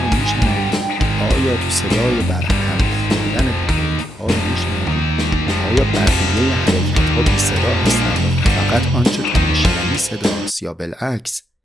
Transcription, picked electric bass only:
0.12 G#1
0.42 G1
0.71 muted picked electric bass stroke
1.01 G#1
1.30 F1
1.89 A#1
2.19 F1
2.49 G1
2.80 G#1
3.39 F1
3.69 D#2
3.98 muted picked electric bass stroke
4.26 F1
4.86 D#2
5.47 F1
5.77 G#1
6.07 F1
6.66 F1
6.96 D#2
7.26 G1
7.54 F1
7.83 A#1
8.12 F1
8.46 G1
8.73 F1
9.35 D#2
9.65 F2

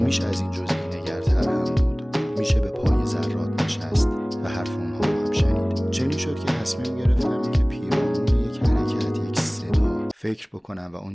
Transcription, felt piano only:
Already playing: F#2 G#3 A#3 C#4 E4
0.70 G#4 C#5
1.06 E4 A#4
1.29 C#4 F#4
1.38 B2 G#3
1.42 C#4 D4 F#4
1.51 D#4
2.15 D#4 G#4
2.37 G#4 C#5
2.73 F#4 B4
2.83 G#2 A#3
2.87 B3 D#4 F#4
3.92 G#3 B3
3.97 D#4 F4
5.00 G#3 B3
5.05 D#4 G#4
5.36 F#2 G#3
5.40 A#3 C#4 D#4
5.51 E4
7.17 B2 G#3 C#4
7.23 D#4 F#4
7.89 B2 G#3 C#4
7.95 D4 G#4
8.02 D#4
8.61 G#2 A#3
8.65 B3 D#4 F4
8.76 F#4
9.69 G#3 B3
9.75 D#4 E4
9.84 F4

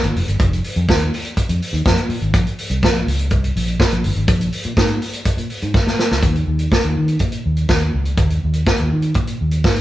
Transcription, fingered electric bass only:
0.03 G#1
0.16 F1
0.28 G1
0.40 F1
0.76 F2
0.89 D#2
1.37 muted fingered electric bass stroke
1.49 F2
1.73 D#2
1.86 F2
2.09 A#2
2.21 G#1
2.34 A#1
2.70 C2
2.83 A#1
3.07 C#2
3.31 C2
3.56 A#1
3.92 A#1
4.04 G1
4.15 G#1
4.28 A#1
4.65 A#2
4.77 G#2
5.26 muted fingered electric bass stroke
5.37 A#2
5.63 G#2
5.87 A#2
6.11 C#2
6.23 D#2
6.47 D#2
6.84 D#2
6.96 D#3
7.20 A#2
7.46 D#2
7.69 D#2
7.94 C#2
8.18 D#2
8.44 D#2
8.80 D#2
8.93 D#3
9.15 A#2
9.41 D#2
9.64 G#2

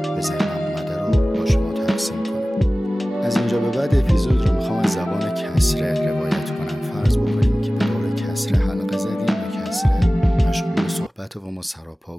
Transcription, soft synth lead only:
0.03 D5
0.24 D#5
1.52 C#5
2.62 B4
2.99 D5
4.10 C5
4.31 E5
4.69 G5
4.84 A5
5.07 E5
5.43 D#5
8.93 D5
9.29 E5
9.66 G5
10.03 F5

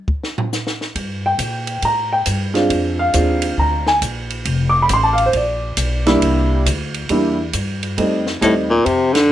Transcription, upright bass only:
0.96 G2
1.38 A#2
1.82 A2
2.27 G2
2.70 F2
3.14 D#2
3.57 D2
4.02 A#1
4.45 F1
4.90 A1
5.33 A#1
5.77 B1
6.22 C2
6.66 D2
7.09 E2
7.54 G2
7.98 F2
8.42 D#2
8.86 F2

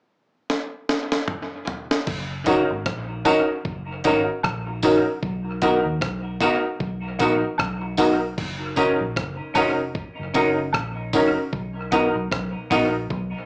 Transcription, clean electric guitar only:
2.47 D#4 F#4 A#4
3.25 D#4 F#4 A#4
4.05 D#4 F#4 A#4
4.67 muted clean electric guitar stroke
4.83 D#4 F#4 A#4
5.62 D#4 F#4 A#4
6.40 D#4 F#4 A#4
7.19 D#4 F#4 A#4
7.82 muted clean electric guitar stroke
7.98 D#4 F#4 A#4
8.76 C#4 D#4 A#4
9.54 C#4 D#4 A#4
10.34 C#4 D#4 A#4
10.57 muted clean electric guitar stroke
11.13 C#4 D#4 A#4
11.91 B3 D#4 A#4
12.70 B3 D#4 A#4

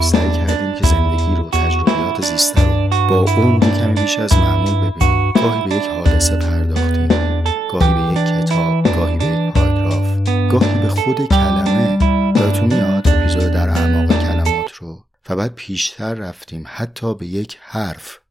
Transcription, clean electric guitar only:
0.14 D4
0.49 D4
0.84 E4
1.53 F#4
1.87 E4
2.23 D4
2.57 D4
2.92 F#4
3.27 E4
3.62 D4
3.97 D4
4.31 E4
5.01 F#4
5.36 E4
5.71 D4
6.06 D4
6.76 B3
7.11 D4
7.46 A4
7.81 G4
8.16 D4
8.51 E4
8.85 D4
9.20 D4
9.56 D4
10.27 B3
10.62 D4
10.98 A4
11.32 G4
11.66 D4
12.02 E4
12.37 D4
12.71 D4
13.07 D4
13.76 B3
14.11 D4
14.46 A4

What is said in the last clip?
سعی کردیم که زندگی رو تجربیات زیسته رو با عمقی کمی بیش از معمول ببینیم. گاهی به یک حادثه پرداختیم گاهی به یک کتاب گاهی به یک پاراگراف. گاهی به خود کلمه. یادتون میاد اپیزود در اعماق کلمات رو؟ و بعد پیشتر رفتیم حتی به یک حرف.